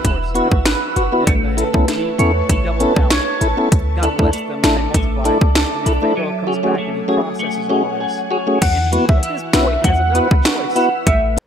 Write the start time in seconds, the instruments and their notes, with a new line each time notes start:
Already playing: clean electric guitar E3 F#4 B4, ambient pad B4 F#5 E6
0.05 808-style bass E1, clean electric guitar E4, kick, closed hi-hat
0.35 tonewheel organ B3 E4 F#4 B4, clean electric guitar F#4, closed hi-hat
0.52 808-style bass G#1, kick
0.66 clean electric guitar B4, snare, closed hi-hat
0.96 808-style bass F#1, tonewheel organ F#4 B4, clean electric guitar F#4, closed hi-hat
1.12 tonewheel organ B3 E4 F#4 B4
1.27 808-style bass A1, clean electric guitar A3, ambient pad B4 A5 C#6, kick, closed hi-hat
1.57 tonewheel organ E4 A4, clean electric guitar A4, closed hi-hat
1.73 808-style bass B1, tonewheel organ B3 C#4 E4 A4, kick
1.88 clean electric guitar E4, snare, closed hi-hat
2.18 808-style bass E2, tonewheel organ B3 C#4 E4 A4, clean electric guitar C#5, closed hi-hat
2.49 808-style bass A1, clean electric guitar E4, kick, closed hi-hat
2.80 tonewheel organ B3 C#4 E4 A4, clean electric guitar A4, closed hi-hat
2.96 808-style bass B1, kick
3.10 clean electric guitar C#5, snare, closed hi-hat
3.41 808-style bass A1, tonewheel organ E4 A4, clean electric guitar A4, closed hi-hat
3.57 tonewheel organ B3 C#4 E4 A4
3.72 808-style bass D2, ambient pad A4 E5 D6, kick, closed hi-hat
4.02 clean electric guitar D4, tonewheel organ E4 A4, closed hi-hat
4.18 808-style bass E2, tonewheel organ A3 D4 E4 A4, kick
4.33 clean electric guitar A3, closed hi-hat
4.63 808-style bass A1, tonewheel organ A3 D4 E4 A4, clean electric guitar A4, snare, closed hi-hat
4.94 808-style bass A1, clean electric guitar A3, kick, closed hi-hat
5.24 tonewheel organ A3 D4 E4 A4, clean electric guitar D4, closed hi-hat
5.41 808-style bass C#2, kick
5.55 clean electric guitar A4, snare, closed hi-hat
5.86 808-style bass B1, clean electric guitar D4, tonewheel organ E4 A4, closed hi-hat
6.02 tonewheel organ A3 D4 E4 A4
6.17 clean electric guitar F#3, ambient pad F#5 G#5
6.47 clean electric guitar C#4, tonewheel organ F#4 G#4
6.63 tonewheel organ A3 C#4 F#4 G#4
6.78 clean electric guitar A3
7.08 tonewheel organ A3 C#4 F#4 G#4, clean electric guitar G#4
7.39 clean electric guitar A3
7.69 tonewheel organ A3 C#4 F#4 G#4, clean electric guitar C#4
8.01 clean electric guitar G#4
8.31 clean electric guitar C#4, tonewheel organ F#4 G#4
8.47 tonewheel organ A3 C#4 F#4 G#4
8.62 808-style bass E2, clean electric guitar E3, ambient pad B4 F#5 E6, soft synth lead F#5, kick, closed hi-hat, crash
8.92 tonewheel organ B3 E4 F#4 B4, clean electric guitar F#4, closed hi-hat
9.09 808-style bass C#2, soft synth lead E5, kick
9.23 clean electric guitar E4, closed hi-hat
9.53 808-style bass B1, tonewheel organ B3 E4 F#4 B4, clean electric guitar F#4, soft synth lead E5, snare, closed hi-hat
9.84 808-style bass E2, clean electric guitar B3, soft synth lead F#5, kick, closed hi-hat
10.14 tonewheel organ B3 E4 F#4 B4, clean electric guitar B4, closed hi-hat
10.31 808-style bass C#2, kick
10.45 clean electric guitar F#4, snare, closed hi-hat
10.75 tonewheel organ B3 E4 F#4 B4, clean electric guitar E4, soft synth lead F#5, closed hi-hat
11.06 808-style bass A1, clean electric guitar A3, ambient pad B4 A5 C#6, soft synth lead E5, kick, closed hi-hat